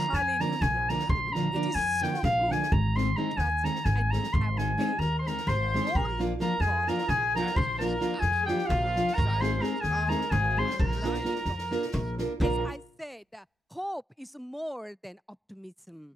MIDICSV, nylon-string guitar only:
0, 0, Header, 1, 2, 480
1, 0, Start_track
1, 0, Tempo, 462963
1, 1139, Time_signature, 7, 3, 24, 8
1, 7375, Tempo, 459770
1, 14583, End_track
2, 0, Start_track
2, 0, Title_t, "Nylon-string guitar"
2, 0, Program_c, 0, 24
2, 412, Note_on_c, 0, 50, 63
2, 420, Note_on_c, 0, 53, 54
2, 422, Note_on_c, 0, 58, 67
2, 427, Note_on_c, 0, 62, 67
2, 545, Note_off_c, 0, 50, 0
2, 547, Note_off_c, 0, 53, 0
2, 549, Note_off_c, 0, 58, 0
2, 552, Note_off_c, 0, 62, 0
2, 928, Note_on_c, 0, 50, 54
2, 929, Note_on_c, 0, 53, 51
2, 935, Note_on_c, 0, 58, 56
2, 940, Note_on_c, 0, 62, 65
2, 1054, Note_off_c, 0, 50, 0
2, 1054, Note_off_c, 0, 53, 0
2, 1058, Note_off_c, 0, 58, 0
2, 1060, Note_off_c, 0, 62, 0
2, 1394, Note_on_c, 0, 50, 65
2, 1405, Note_on_c, 0, 53, 66
2, 1411, Note_on_c, 0, 58, 64
2, 1420, Note_on_c, 0, 62, 79
2, 1519, Note_off_c, 0, 50, 0
2, 1524, Note_off_c, 0, 53, 0
2, 1528, Note_off_c, 0, 58, 0
2, 1532, Note_off_c, 0, 62, 0
2, 1595, Note_on_c, 0, 50, 74
2, 1602, Note_on_c, 0, 53, 69
2, 1609, Note_on_c, 0, 58, 62
2, 1617, Note_on_c, 0, 62, 89
2, 1726, Note_off_c, 0, 50, 0
2, 1730, Note_off_c, 0, 53, 0
2, 1732, Note_off_c, 0, 58, 0
2, 1737, Note_off_c, 0, 62, 0
2, 2083, Note_on_c, 0, 50, 54
2, 2090, Note_on_c, 0, 53, 55
2, 2094, Note_on_c, 0, 58, 60
2, 2106, Note_on_c, 0, 62, 70
2, 2222, Note_off_c, 0, 50, 0
2, 2224, Note_off_c, 0, 53, 0
2, 2227, Note_off_c, 0, 58, 0
2, 2233, Note_off_c, 0, 62, 0
2, 2586, Note_on_c, 0, 50, 51
2, 2594, Note_on_c, 0, 53, 55
2, 2602, Note_on_c, 0, 58, 59
2, 2607, Note_on_c, 0, 62, 61
2, 2724, Note_off_c, 0, 50, 0
2, 2728, Note_off_c, 0, 53, 0
2, 2732, Note_off_c, 0, 58, 0
2, 2735, Note_off_c, 0, 62, 0
2, 3062, Note_on_c, 0, 51, 81
2, 3069, Note_on_c, 0, 56, 72
2, 3077, Note_on_c, 0, 63, 69
2, 3079, Note_on_c, 0, 60, 66
2, 3194, Note_off_c, 0, 51, 0
2, 3197, Note_off_c, 0, 56, 0
2, 3201, Note_off_c, 0, 63, 0
2, 3203, Note_off_c, 0, 60, 0
2, 3281, Note_on_c, 0, 51, 72
2, 3292, Note_on_c, 0, 56, 73
2, 3298, Note_on_c, 0, 60, 75
2, 3302, Note_on_c, 0, 63, 85
2, 3409, Note_off_c, 0, 51, 0
2, 3415, Note_off_c, 0, 56, 0
2, 3419, Note_off_c, 0, 60, 0
2, 3419, Note_off_c, 0, 63, 0
2, 3767, Note_on_c, 0, 51, 68
2, 3773, Note_on_c, 0, 56, 65
2, 3779, Note_on_c, 0, 60, 58
2, 3788, Note_on_c, 0, 63, 80
2, 3904, Note_off_c, 0, 51, 0
2, 3907, Note_off_c, 0, 56, 0
2, 3910, Note_off_c, 0, 60, 0
2, 3915, Note_off_c, 0, 63, 0
2, 4273, Note_on_c, 0, 51, 59
2, 4280, Note_on_c, 0, 56, 55
2, 4287, Note_on_c, 0, 60, 59
2, 4294, Note_on_c, 0, 63, 52
2, 4408, Note_off_c, 0, 51, 0
2, 4409, Note_off_c, 0, 56, 0
2, 4415, Note_off_c, 0, 60, 0
2, 4418, Note_off_c, 0, 63, 0
2, 4740, Note_on_c, 0, 51, 73
2, 4747, Note_on_c, 0, 56, 60
2, 4756, Note_on_c, 0, 60, 61
2, 4761, Note_on_c, 0, 63, 69
2, 4872, Note_off_c, 0, 51, 0
2, 4876, Note_off_c, 0, 56, 0
2, 4881, Note_off_c, 0, 60, 0
2, 4883, Note_off_c, 0, 63, 0
2, 4951, Note_on_c, 0, 51, 61
2, 4956, Note_on_c, 0, 56, 67
2, 4963, Note_on_c, 0, 60, 61
2, 4971, Note_on_c, 0, 63, 84
2, 5084, Note_off_c, 0, 51, 0
2, 5086, Note_off_c, 0, 56, 0
2, 5090, Note_off_c, 0, 60, 0
2, 5094, Note_off_c, 0, 63, 0
2, 5448, Note_on_c, 0, 51, 55
2, 5460, Note_on_c, 0, 56, 53
2, 5463, Note_on_c, 0, 60, 53
2, 5473, Note_on_c, 0, 63, 63
2, 5584, Note_off_c, 0, 51, 0
2, 5590, Note_off_c, 0, 56, 0
2, 5590, Note_off_c, 0, 60, 0
2, 5596, Note_off_c, 0, 63, 0
2, 5951, Note_on_c, 0, 51, 61
2, 5955, Note_on_c, 0, 56, 59
2, 5962, Note_on_c, 0, 60, 50
2, 5966, Note_on_c, 0, 63, 66
2, 6085, Note_off_c, 0, 51, 0
2, 6088, Note_off_c, 0, 56, 0
2, 6090, Note_off_c, 0, 60, 0
2, 6093, Note_off_c, 0, 63, 0
2, 6418, Note_on_c, 0, 53, 61
2, 6422, Note_on_c, 0, 58, 61
2, 6428, Note_on_c, 0, 62, 59
2, 6433, Note_on_c, 0, 65, 76
2, 6550, Note_off_c, 0, 53, 0
2, 6553, Note_off_c, 0, 58, 0
2, 6554, Note_off_c, 0, 62, 0
2, 6557, Note_off_c, 0, 65, 0
2, 6638, Note_on_c, 0, 53, 83
2, 6643, Note_on_c, 0, 58, 56
2, 6649, Note_on_c, 0, 62, 66
2, 6657, Note_on_c, 0, 65, 69
2, 6766, Note_off_c, 0, 53, 0
2, 6768, Note_off_c, 0, 58, 0
2, 6771, Note_off_c, 0, 62, 0
2, 6775, Note_off_c, 0, 65, 0
2, 7125, Note_on_c, 0, 53, 69
2, 7130, Note_on_c, 0, 58, 51
2, 7142, Note_on_c, 0, 62, 55
2, 7149, Note_on_c, 0, 65, 70
2, 7260, Note_off_c, 0, 53, 0
2, 7263, Note_off_c, 0, 58, 0
2, 7269, Note_off_c, 0, 62, 0
2, 7270, Note_off_c, 0, 65, 0
2, 7626, Note_on_c, 0, 53, 61
2, 7638, Note_on_c, 0, 58, 49
2, 7641, Note_on_c, 0, 62, 49
2, 7646, Note_on_c, 0, 65, 66
2, 7762, Note_off_c, 0, 53, 0
2, 7769, Note_off_c, 0, 58, 0
2, 7769, Note_off_c, 0, 62, 0
2, 7772, Note_off_c, 0, 65, 0
2, 8097, Note_on_c, 0, 53, 74
2, 8103, Note_on_c, 0, 58, 68
2, 8108, Note_on_c, 0, 62, 62
2, 8116, Note_on_c, 0, 65, 64
2, 8230, Note_off_c, 0, 53, 0
2, 8233, Note_off_c, 0, 58, 0
2, 8235, Note_off_c, 0, 62, 0
2, 8239, Note_off_c, 0, 65, 0
2, 8303, Note_on_c, 0, 53, 76
2, 8310, Note_on_c, 0, 58, 57
2, 8318, Note_on_c, 0, 62, 59
2, 8319, Note_on_c, 0, 65, 86
2, 8439, Note_off_c, 0, 53, 0
2, 8444, Note_off_c, 0, 58, 0
2, 8446, Note_off_c, 0, 62, 0
2, 8447, Note_off_c, 0, 65, 0
2, 8797, Note_on_c, 0, 53, 58
2, 8807, Note_on_c, 0, 58, 70
2, 8811, Note_on_c, 0, 62, 67
2, 8818, Note_on_c, 0, 65, 85
2, 8938, Note_off_c, 0, 53, 0
2, 8944, Note_off_c, 0, 58, 0
2, 8945, Note_off_c, 0, 62, 0
2, 8949, Note_off_c, 0, 65, 0
2, 9303, Note_on_c, 0, 53, 71
2, 9306, Note_on_c, 0, 58, 54
2, 9314, Note_on_c, 0, 62, 56
2, 9321, Note_on_c, 0, 65, 60
2, 9443, Note_off_c, 0, 53, 0
2, 9444, Note_off_c, 0, 58, 0
2, 9448, Note_off_c, 0, 62, 0
2, 9452, Note_off_c, 0, 65, 0
2, 9771, Note_on_c, 0, 56, 60
2, 9779, Note_on_c, 0, 60, 73
2, 9783, Note_on_c, 0, 63, 70
2, 9788, Note_on_c, 0, 68, 78
2, 9909, Note_off_c, 0, 56, 0
2, 9913, Note_off_c, 0, 60, 0
2, 9915, Note_off_c, 0, 63, 0
2, 9916, Note_off_c, 0, 68, 0
2, 9975, Note_on_c, 0, 56, 63
2, 9989, Note_on_c, 0, 60, 69
2, 9993, Note_on_c, 0, 63, 76
2, 10001, Note_on_c, 0, 68, 76
2, 10117, Note_off_c, 0, 56, 0
2, 10124, Note_off_c, 0, 60, 0
2, 10125, Note_off_c, 0, 63, 0
2, 10130, Note_off_c, 0, 68, 0
2, 10476, Note_on_c, 0, 56, 70
2, 10484, Note_on_c, 0, 60, 53
2, 10491, Note_on_c, 0, 63, 68
2, 10495, Note_on_c, 0, 68, 71
2, 10619, Note_off_c, 0, 56, 0
2, 10623, Note_off_c, 0, 60, 0
2, 10626, Note_off_c, 0, 63, 0
2, 10629, Note_off_c, 0, 68, 0
2, 10980, Note_on_c, 0, 56, 59
2, 10992, Note_on_c, 0, 60, 55
2, 10998, Note_on_c, 0, 63, 46
2, 11008, Note_on_c, 0, 68, 61
2, 11122, Note_off_c, 0, 56, 0
2, 11128, Note_off_c, 0, 60, 0
2, 11131, Note_off_c, 0, 63, 0
2, 11136, Note_off_c, 0, 68, 0
2, 11471, Note_on_c, 0, 58, 76
2, 11483, Note_on_c, 0, 62, 69
2, 11485, Note_on_c, 0, 65, 60
2, 11491, Note_on_c, 0, 70, 79
2, 11598, Note_off_c, 0, 58, 0
2, 11605, Note_off_c, 0, 62, 0
2, 11605, Note_off_c, 0, 65, 0
2, 11609, Note_off_c, 0, 70, 0
2, 11690, Note_on_c, 0, 58, 69
2, 11696, Note_on_c, 0, 62, 66
2, 11701, Note_on_c, 0, 65, 63
2, 11711, Note_on_c, 0, 70, 67
2, 11814, Note_off_c, 0, 58, 0
2, 11817, Note_off_c, 0, 62, 0
2, 11819, Note_off_c, 0, 65, 0
2, 11825, Note_off_c, 0, 70, 0
2, 12174, Note_on_c, 0, 58, 77
2, 12181, Note_on_c, 0, 62, 69
2, 12186, Note_on_c, 0, 65, 62
2, 12190, Note_on_c, 0, 70, 84
2, 12307, Note_off_c, 0, 58, 0
2, 12311, Note_off_c, 0, 62, 0
2, 12313, Note_off_c, 0, 65, 0
2, 12315, Note_off_c, 0, 70, 0
2, 12670, Note_on_c, 0, 58, 64
2, 12676, Note_on_c, 0, 62, 61
2, 12685, Note_on_c, 0, 65, 58
2, 12692, Note_on_c, 0, 70, 67
2, 12806, Note_off_c, 0, 58, 0
2, 12808, Note_off_c, 0, 62, 0
2, 12813, Note_off_c, 0, 65, 0
2, 12817, Note_off_c, 0, 70, 0
2, 12906, Note_on_c, 0, 58, 82
2, 12908, Note_on_c, 0, 62, 88
2, 12910, Note_on_c, 0, 70, 84
2, 12911, Note_on_c, 0, 65, 76
2, 13138, Note_off_c, 0, 58, 0
2, 13139, Note_off_c, 0, 62, 0
2, 13139, Note_off_c, 0, 70, 0
2, 13140, Note_off_c, 0, 65, 0
2, 14583, End_track
0, 0, End_of_file